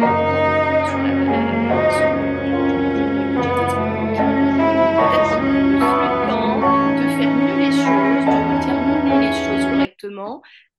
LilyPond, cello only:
\new Staff \with { instrumentName = "Cello" } { \time 4/4 \key ges \major \tempo 4 = 73 ees'4 des'8 bes8 ees'8 des'4. | ces'8 a8 des'8 fes'8 ees'8 des'8 ces'8 a8 | cis'2. cis'4 | }